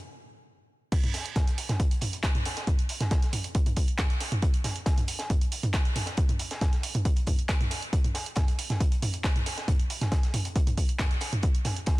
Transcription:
0.92 kick, closed hi-hat, crash
1.04 closed hi-hat, mid tom
1.14 snare, closed hi-hat, open hi-hat
1.26 closed hi-hat
1.36 kick, snare, closed hi-hat, mid tom
1.47 closed hi-hat
1.58 closed hi-hat, open hi-hat
1.69 snare, closed hi-hat, mid tom
1.80 kick, closed hi-hat
1.91 closed hi-hat
2.01 closed hi-hat, mid tom, open hi-hat
2.13 closed hi-hat
2.23 kick, snare, clap, closed hi-hat
2.35 closed hi-hat, mid tom
2.45 snare, closed hi-hat, open hi-hat
2.57 snare, closed hi-hat
2.67 kick, closed hi-hat, mid tom
2.79 closed hi-hat
2.89 closed hi-hat, open hi-hat
3.01 snare, closed hi-hat, mid tom
3.11 kick, snare, closed hi-hat
3.22 snare, closed hi-hat
3.33 closed hi-hat, mid tom, open hi-hat
3.44 closed hi-hat
3.55 kick, closed hi-hat
3.66 closed hi-hat, mid tom
3.76 kick, closed hi-hat, open hi-hat
3.88 closed hi-hat
3.99 kick, snare, clap, closed hi-hat, mid tom
4.10 closed hi-hat
4.20 snare, closed hi-hat, open hi-hat
4.32 closed hi-hat, mid tom
4.42 kick, closed hi-hat
4.54 closed hi-hat
4.64 snare, closed hi-hat, mid tom, open hi-hat
4.76 closed hi-hat
4.86 kick, snare, closed hi-hat
4.97 closed hi-hat, mid tom
5.08 closed hi-hat, open hi-hat
5.19 snare, closed hi-hat
5.30 kick, closed hi-hat, mid tom
5.41 closed hi-hat
5.52 closed hi-hat, open hi-hat
5.63 closed hi-hat, mid tom
5.74 kick, snare, clap, closed hi-hat
5.85 closed hi-hat
5.96 snare, closed hi-hat, mid tom, open hi-hat
6.06 snare, closed hi-hat
6.17 kick, closed hi-hat
6.29 closed hi-hat, mid tom
6.39 closed hi-hat, open hi-hat
6.51 snare, closed hi-hat
6.61 kick, snare, closed hi-hat, mid tom
6.73 snare, closed hi-hat
6.83 closed hi-hat, open hi-hat
6.94 closed hi-hat, mid tom
7.05 kick, closed hi-hat
7.16 closed hi-hat
7.27 kick, closed hi-hat, mid tom, open hi-hat
7.39 closed hi-hat
7.49 kick, snare, clap, closed hi-hat
7.61 closed hi-hat, mid tom
7.71 snare, closed hi-hat, open hi-hat
7.82 closed hi-hat
7.93 kick, closed hi-hat
8.04 closed hi-hat, mid tom
8.15 snare, closed hi-hat, open hi-hat
8.26 closed hi-hat
8.36 kick, snare, closed hi-hat, mid tom
8.48 closed hi-hat
8.59 closed hi-hat, open hi-hat
8.70 snare, closed hi-hat, mid tom
8.80 kick, closed hi-hat
8.92 closed hi-hat
9.02 closed hi-hat, mid tom, open hi-hat
9.13 closed hi-hat
9.24 kick, snare, clap, closed hi-hat
9.36 closed hi-hat, mid tom
9.46 snare, closed hi-hat, open hi-hat
9.58 snare, closed hi-hat
9.68 kick, closed hi-hat, mid tom
9.79 closed hi-hat
9.90 closed hi-hat, open hi-hat
10.01 snare, closed hi-hat, mid tom
10.12 kick, snare, closed hi-hat
10.23 snare, closed hi-hat
10.34 closed hi-hat, mid tom, open hi-hat
10.45 closed hi-hat
10.56 kick, closed hi-hat
10.67 closed hi-hat, mid tom
10.77 kick, closed hi-hat, open hi-hat
10.89 closed hi-hat
10.99 kick, snare, clap, closed hi-hat, mid tom
11.11 closed hi-hat
11.21 snare, closed hi-hat, open hi-hat
11.33 closed hi-hat, mid tom
11.43 kick, closed hi-hat
11.55 closed hi-hat
11.65 snare, closed hi-hat, mid tom, open hi-hat
11.76 closed hi-hat
11.86 kick, snare, closed hi-hat

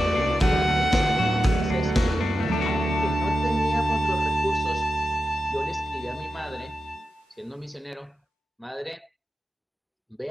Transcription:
Already playing: E2 A3 D4 F#4 D5
0.02 A3 D4 F#4
0.15 C2 D4
0.40 D2 D3 F#3 A3 D4 F#4 F#5, kick, closed hi-hat
0.68 A3
0.79 A3 D4 F#4
0.92 D3 D4, kick, snare, closed hi-hat
1.18 A2 F#3 A3 D4 F#4
1.44 D3 F#3 A3 D4 F#4, kick, closed hi-hat
1.70 D2 D4
1.82 D3 F#3 A3 D4 F#4
1.96 F#4, kick, snare, closed hi-hat
2.08 A3 D4 F#4
2.21 F#2 D4
2.40 D3 A3
2.48 D2 F#3 A5
2.52 A3 D4
2.57 D4
2.61 F#4

